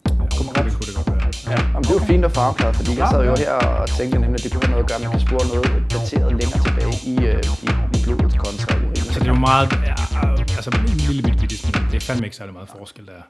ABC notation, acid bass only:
X:1
M:4/4
L:1/16
Q:"Swing 16ths" 1/4=118
K:Ebphr
V:1 name="Acid bass" clef=bass
E,, E,, D,, z B,, F,, z E,, E,, D,, z B,, F,, z E,, E,, | D,, z B,, F,, z E,, E,, D,, z B,, F,, z E,, E,, D,, z | B,, F,, z E,, E,, D,, z B,, F,, z E,, E,, D,, z B,, F,, | z E,, E,, D,, z B,, F,, z E,, E,, D,, z B,, F,, z E,, |
E,, D,, z B,, G,, z E,, E,, D,, z B,, G,, z E,, E,, D,, | z B,, G,, z E,, E,, D,, z B,, G,, z E,, E,, D,, z B,, |]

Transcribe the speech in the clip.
Ja, Kunne man godt- det kunne det godt være. Ja. Jamen, det er jo fint at få afklaret, fordi jeg sad jo ja. her og tænkte nemlig, at det kunne have noget at gøre, at man kan spore noget dateret længere tilbage i, øh, i, i blodet kontra urinen. Altså, det er jo meget... Ja, altså, en lille bitte, bitte smule. Det er fandme ikke særlig meget forskel, der.